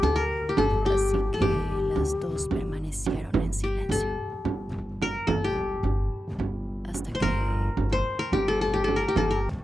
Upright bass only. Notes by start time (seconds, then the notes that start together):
0.02 D2
0.58 G1
1.41 G1
1.96 D2
2.51 G1
3.33 G1
3.89 G1
4.45 G1
5.28 G1
5.83 G1
6.39 G1
7.21 G1
7.77 G1
8.32 G1
9.16 G1